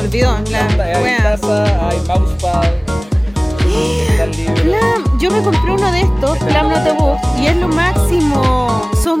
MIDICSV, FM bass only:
0, 0, Header, 1, 2, 480
1, 0, Start_track
1, 0, Key_signature, 5, "minor"
1, 0, Tempo, 483871
1, 216, Time_signature, 4, 2, 24, 8
1, 8972, End_track
2, 0, Start_track
2, 0, Title_t, "FM bass"
2, 0, Program_c, 0, 39
2, 0, Note_on_c, 0, 35, 95
2, 196, Note_off_c, 0, 35, 0
2, 215, Note_on_c, 0, 32, 92
2, 569, Note_off_c, 0, 32, 0
2, 597, Note_on_c, 0, 32, 99
2, 916, Note_off_c, 0, 32, 0
2, 934, Note_on_c, 0, 32, 91
2, 1033, Note_off_c, 0, 32, 0
2, 1415, Note_on_c, 0, 44, 96
2, 1769, Note_off_c, 0, 44, 0
2, 1797, Note_on_c, 0, 27, 97
2, 2116, Note_off_c, 0, 27, 0
2, 2136, Note_on_c, 0, 27, 97
2, 2489, Note_off_c, 0, 27, 0
2, 2517, Note_on_c, 0, 27, 97
2, 2836, Note_off_c, 0, 27, 0
2, 2856, Note_on_c, 0, 27, 97
2, 2954, Note_off_c, 0, 27, 0
2, 3336, Note_on_c, 0, 27, 94
2, 3689, Note_off_c, 0, 27, 0
2, 3717, Note_on_c, 0, 39, 98
2, 4036, Note_off_c, 0, 39, 0
2, 4056, Note_on_c, 0, 32, 95
2, 4409, Note_off_c, 0, 32, 0
2, 4438, Note_on_c, 0, 32, 95
2, 4757, Note_off_c, 0, 32, 0
2, 4776, Note_on_c, 0, 32, 96
2, 4874, Note_off_c, 0, 32, 0
2, 5257, Note_on_c, 0, 44, 92
2, 5610, Note_off_c, 0, 44, 0
2, 5637, Note_on_c, 0, 35, 96
2, 5956, Note_off_c, 0, 35, 0
2, 5977, Note_on_c, 0, 35, 95
2, 6329, Note_off_c, 0, 35, 0
2, 6358, Note_on_c, 0, 35, 97
2, 6676, Note_off_c, 0, 35, 0
2, 6696, Note_on_c, 0, 35, 97
2, 6794, Note_off_c, 0, 35, 0
2, 7176, Note_on_c, 0, 35, 92
2, 7529, Note_off_c, 0, 35, 0
2, 7557, Note_on_c, 0, 35, 96
2, 7876, Note_off_c, 0, 35, 0
2, 7897, Note_on_c, 0, 32, 98
2, 8249, Note_off_c, 0, 32, 0
2, 8277, Note_on_c, 0, 32, 103
2, 8596, Note_off_c, 0, 32, 0
2, 8616, Note_on_c, 0, 32, 96
2, 8713, Note_off_c, 0, 32, 0
2, 8972, End_track
0, 0, End_of_file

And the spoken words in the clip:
olvidó. La Hay wea. taza, hay mousepad, está el libro. Plam, yo me compré uno de estos, Este Estados y es lo máximo. Son